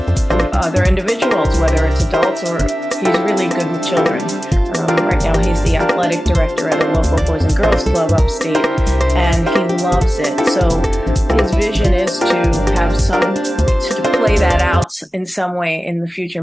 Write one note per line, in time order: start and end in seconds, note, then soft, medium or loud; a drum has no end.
0.00 0.83 C4 medium
0.00 0.27 D4 medium
0.00 14.84 D4 medium
0.00 0.27 F4 medium
0.00 0.82 F4 medium
0.00 0.27 A4 medium
0.00 0.27 C5 loud
0.00 0.83 E5 medium
0.00 4.52 E5 medium
0.00 0.81 A5 loud
0.07 0.14 F2 loud
0.07 shaker soft
0.17 kick loud
0.17 open hi-hat loud
0.17 shaker medium
0.30 0.45 A1 medium
0.30 0.44 D4 medium
0.30 0.44 F4 medium
0.30 0.44 A4 medium
0.30 0.44 C5 medium
0.30 cross-stick medium
0.30 shaker soft
0.40 cross-stick loud
0.40 shaker soft
0.53 0.60 C2 medium
0.53 closed hi-hat medium
0.53 shaker soft
0.62 open hi-hat medium
0.62 shaker medium
0.76 0.83 G2 loud
0.76 closed hi-hat medium
0.76 shaker soft
0.85 0.95 C2 loud
0.85 2.67 D4 medium
0.85 4.48 G4 medium
0.85 2.67 A#4 loud
0.85 4.48 E5 medium
0.85 kick loud
0.85 closed hi-hat medium
0.85 shaker soft
0.99 shaker soft
1.06 14.84 G4 medium
1.06 cross-stick medium
1.06 open hi-hat loud
1.06 shaker medium
1.22 2.10 E4 medium
1.22 2.10 G4 medium
1.22 2.10 A#4 medium
1.22 2.10 C5 medium
1.22 cross-stick soft
1.22 closed hi-hat medium
1.22 shaker soft
1.31 cross-stick loud
1.31 shaker soft
1.45 kick loud
1.45 closed hi-hat soft
1.45 shaker soft
1.54 2.01 C2 loud
1.54 14.84 C5 loud
1.54 open hi-hat loud
1.54 shaker medium
1.68 cross-stick medium
1.68 closed hi-hat medium
1.68 shaker soft
1.77 closed hi-hat medium
1.77 shaker soft
1.91 shaker soft
2.00 2.10 G1 loud
2.00 kick loud
2.00 open hi-hat loud
2.00 shaker medium
2.14 2.27 E4 medium
2.14 2.27 G4 medium
2.14 2.27 A#4 medium
2.14 2.27 C5 medium
2.14 shaker soft
2.23 cross-stick loud
2.23 shaker soft
2.37 closed hi-hat medium
2.37 shaker soft
2.46 open hi-hat loud
2.46 shaker medium
2.59 2.66 G1 loud
2.59 closed hi-hat medium
2.59 shaker soft
2.69 4.50 C4 medium
2.69 8.14 A5 medium
2.69 closed hi-hat medium
2.69 shaker soft
2.82 shaker soft
2.91 cross-stick medium
2.91 open hi-hat loud
2.91 shaker medium
3.05 3.94 E4 medium
3.05 3.94 F4 medium
3.05 3.94 G4 medium
3.05 3.94 A4 medium
3.05 cross-stick soft
3.05 closed hi-hat medium
3.05 shaker soft
3.14 cross-stick loud
3.14 shaker soft
3.28 closed hi-hat soft
3.28 shaker soft
3.37 open hi-hat loud
3.37 shaker medium
3.51 cross-stick medium
3.51 closed hi-hat medium
3.51 shaker soft
3.60 closed hi-hat medium
3.60 swell medium
3.60 shaker soft
3.74 shaker soft
3.83 open hi-hat loud
3.83 shaker medium
3.97 4.10 E4 medium
3.97 4.10 F4 medium
3.97 4.10 G4 medium
3.97 4.10 A4 medium
3.97 cross-stick medium
3.97 closed hi-hat soft
3.97 shaker soft
4.06 cross-stick loud
4.06 shaker soft
4.20 closed hi-hat medium
4.20 shaker soft
4.29 open hi-hat loud
4.29 shaker medium
4.43 closed hi-hat medium
4.43 shaker soft
4.52 4.61 G1 loud
4.52 6.10 A#3 medium
4.52 6.10 D4 medium
4.52 8.14 F4 medium
4.52 4.70 F4 loud
4.52 kick loud
4.52 closed hi-hat medium
4.52 shaker soft
4.65 shaker soft
4.75 cross-stick medium
4.75 open hi-hat loud
4.75 shaker medium
4.88 5.77 D4 medium
4.88 5.77 F4 medium
4.88 5.11 F4 medium
4.88 5.77 G4 medium
4.88 5.77 A#4 medium
4.88 cross-stick soft
4.88 closed hi-hat medium
4.88 shaker soft
4.97 cross-stick loud
4.97 shaker soft
5.11 kick loud
5.11 closed hi-hat soft
5.11 shaker soft
5.20 5.68 G1 loud
5.20 open hi-hat loud
5.20 shaker medium
5.34 5.56 G4 loud
5.34 cross-stick medium
5.34 closed hi-hat medium
5.34 shaker soft
5.43 closed hi-hat medium
5.43 shaker soft
5.57 shaker soft
5.66 5.76 G2 loud
5.66 kick loud
5.66 open hi-hat loud
5.66 shaker medium
5.80 5.93 D4 medium
5.80 5.93 F4 medium
5.80 5.93 G4 medium
5.80 5.93 A#4 medium
5.80 shaker soft
5.89 cross-stick loud
5.89 shaker soft
6.03 6.18 D4 loud
6.03 closed hi-hat medium
6.03 shaker soft
6.12 8.16 C4 medium
6.12 11.80 E5 medium
6.12 open hi-hat loud
6.12 shaker medium
6.26 6.32 D2 loud
6.26 closed hi-hat medium
6.26 shaker soft
6.35 6.53 C5 loud
6.35 kick loud
6.35 closed hi-hat medium
6.35 shaker soft
6.49 shaker soft
6.58 cross-stick medium
6.58 open hi-hat loud
6.58 shaker medium
6.72 7.60 D4 medium
6.72 7.60 F4 medium
6.72 7.60 A4 medium
6.72 7.60 C5 medium
6.72 6.94 C5 loud
6.72 11.85 E5 loud
6.72 cross-stick soft
6.72 closed hi-hat medium
6.72 shaker soft
6.81 cross-stick loud
6.81 shaker soft
6.95 kick loud
6.95 closed hi-hat soft
6.95 shaker soft
7.04 7.34 D2 loud
7.04 open hi-hat loud
7.04 shaker medium
7.17 7.40 D5 medium
7.17 kick medium
7.17 cross-stick medium
7.17 closed hi-hat medium
7.17 shaker soft
7.27 closed hi-hat medium
7.27 shaker soft
7.40 7.47 F2 loud
7.40 shaker soft
7.49 kick loud
7.49 open hi-hat loud
7.49 shaker medium
7.63 7.78 A1 medium
7.63 7.77 D4 medium
7.63 7.77 F4 medium
7.63 7.77 A4 medium
7.63 7.77 C5 medium
7.63 cross-stick medium
7.63 shaker soft
7.72 cross-stick loud
7.72 shaker soft
7.86 7.93 C2 medium
7.86 8.02 A4 medium
7.86 closed hi-hat medium
7.86 shaker soft
7.95 open hi-hat medium
7.95 shaker medium
8.09 8.15 G2 loud
8.09 closed hi-hat medium
8.09 shaker soft
8.18 8.28 C2 loud
8.18 9.99 D4 medium
8.18 11.81 G4 medium
8.18 9.99 A#4 loud
8.18 8.36 A#4 loud
8.18 kick loud
8.18 closed hi-hat medium
8.18 shaker soft
8.32 shaker soft
8.41 cross-stick medium
8.41 open hi-hat loud
8.41 shaker medium
8.55 9.43 E4 medium
8.55 9.43 G4 medium
8.55 9.43 A#4 medium
8.55 8.77 A#4 medium
8.55 9.43 C5 loud
8.55 cross-stick soft
8.55 closed hi-hat medium
8.55 shaker soft
8.64 cross-stick loud
8.64 shaker soft
8.78 kick loud
8.78 closed hi-hat soft
8.78 shaker soft
8.87 9.34 C2 loud
8.87 open hi-hat medium
8.87 shaker medium
9.01 9.23 C5 medium
9.01 cross-stick medium
9.01 closed hi-hat medium
9.01 shaker soft
9.10 closed hi-hat medium
9.10 shaker soft
9.24 shaker soft
9.33 9.42 G1 loud
9.33 kick loud
9.33 open hi-hat loud
9.33 shaker medium
9.46 9.60 E4 medium
9.46 9.60 G4 medium
9.46 9.60 A#4 medium
9.46 9.60 C5 medium
9.46 shaker soft
9.55 cross-stick loud
9.55 shaker soft
9.69 9.85 G4 loud
9.69 closed hi-hat soft
9.69 shaker soft
9.78 open hi-hat medium
9.78 shaker medium
9.92 9.99 G1 loud
9.92 closed hi-hat medium
9.92 shaker soft
10.01 11.83 C4 medium
10.01 10.19 A4 loud
10.01 14.84 A5 loud
10.01 kick loud
10.01 closed hi-hat medium
10.01 shaker soft
10.15 shaker soft
10.24 cross-stick medium
10.24 open hi-hat loud
10.24 shaker medium
10.38 11.26 E4 medium
10.38 11.26 F4 medium
10.38 11.26 G4 medium
10.38 11.26 A4 medium
10.38 10.60 A4 medium
10.38 cross-stick soft
10.38 closed hi-hat medium
10.38 shaker soft
10.47 cross-stick loud
10.47 shaker soft
10.61 kick loud
10.61 closed hi-hat soft
10.61 shaker soft
10.70 11.00 F1 loud
10.70 open hi-hat medium
10.70 shaker medium
10.84 11.06 A4 loud
10.84 kick medium
10.84 cross-stick medium
10.84 closed hi-hat medium
10.84 shaker soft
10.93 closed hi-hat medium
10.93 shaker soft
11.07 11.13 A1 loud
11.07 shaker soft
11.16 kick loud
11.16 open hi-hat loud
11.16 shaker medium
11.30 11.44 C2 loud
11.30 11.43 E4 medium
11.30 11.43 F4 medium
11.30 11.43 G4 medium
11.30 11.43 A4 medium
11.30 cross-stick medium
11.30 shaker soft
11.39 cross-stick loud
11.39 shaker soft
11.53 11.59 C2 loud
11.53 11.68 E4 loud
11.53 kick medium
11.53 closed hi-hat medium
11.53 shaker soft
11.62 open hi-hat medium
11.62 shaker medium
11.75 11.82 A1 loud
11.75 closed hi-hat medium
11.75 shaker soft
11.84 11.94 G1 loud
11.84 13.43 A#3 medium
11.84 13.43 D4 medium
11.84 13.43 F4 medium
11.84 12.03 F4 loud
11.84 kick loud
11.84 closed hi-hat medium
11.84 shaker soft
11.98 shaker soft
12.07 cross-stick medium
12.07 open hi-hat loud
12.07 shaker medium
12.21 13.10 D4 medium
12.21 13.10 F4 medium
12.21 12.44 F4 medium
12.21 13.10 G4 medium
12.21 13.10 A#4 medium
12.21 cross-stick soft
12.21 closed hi-hat medium
12.21 shaker soft
12.30 cross-stick loud
12.30 shaker soft
12.44 kick loud
12.44 closed hi-hat soft
12.44 shaker soft
12.53 13.01 G1 loud
12.53 open hi-hat medium
12.53 shaker medium
12.67 12.89 G4 medium
12.67 cross-stick medium
12.67 closed hi-hat medium
12.67 shaker soft
12.76 closed hi-hat medium
12.76 shaker soft
12.90 shaker soft
12.99 13.09 G2 loud
12.99 kick loud
12.99 open hi-hat loud
12.99 shaker medium
13.13 13.26 D4 medium
13.13 13.26 F4 medium
13.13 13.26 G4 medium
13.13 13.26 A#4 loud
13.13 shaker soft
13.22 cross-stick loud
13.22 shaker soft
13.36 13.51 D4 medium
13.36 closed hi-hat medium
13.36 shaker soft
13.45 14.84 C4 medium
13.45 14.84 F4 medium
13.45 14.84 E5 medium
13.45 open hi-hat medium
13.45 shaker medium
13.59 13.65 D2 loud
13.59 closed hi-hat medium
13.59 shaker soft
13.68 13.86 C5 loud
13.68 kick loud
13.68 closed hi-hat medium
13.68 shaker soft
13.82 shaker soft
13.91 cross-stick medium
13.91 open hi-hat loud
13.91 shaker medium
14.04 14.84 D4 medium
14.04 14.84 F4 medium
14.04 14.84 A4 medium
14.04 14.27 C5 medium
14.04 14.84 C5 loud
14.04 cross-stick soft
14.04 closed hi-hat medium
14.04 shaker soft
14.14 cross-stick loud
14.14 shaker soft
14.27 kick loud
14.27 closed hi-hat soft
14.27 shaker soft
14.37 14.67 D2 loud
14.37 14.84 E5 medium
14.37 open hi-hat loud
14.37 shaker medium
14.50 14.72 D5 loud
14.50 kick medium
14.50 cross-stick medium
14.50 closed hi-hat medium
14.50 shaker soft
14.59 closed hi-hat medium
14.59 shaker soft
14.73 14.80 F2 loud
14.73 shaker soft